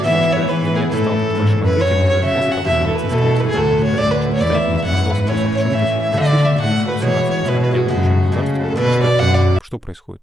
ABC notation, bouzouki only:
X:1
M:2/4
L:1/8
Q:"Swing" 1/4=138
K:A
V:1 name="Bouzouki"
[G,,E,B,E]2 [G,,E,B,E] [E,B,E] | [A,,E,CE]2 [A,,E,CE]2 | [K:F#m] [A,,F,CF]2 [A,,F,CF] [F,CF] | [B,,E,A,E]2 [B,,E,A,E] [E,A,E] |
[A,,D,A,F]2 [A,,D,A,F]2 | [G,,E,B,E]2 [G,,E,B,E]2 | [A,,E,CE]2 [A,,E,CE]2 | [A,,D,A,F]2 [A,,D,A,F] [D,A,F] |
[B,,G,EF]2 [B,,G,EF] [G,EF] | [C,G,A,F]2 [C,G,A,F]2 | [K:Bdor] [B,,D,DF]2 [B,,D,DF]2 |]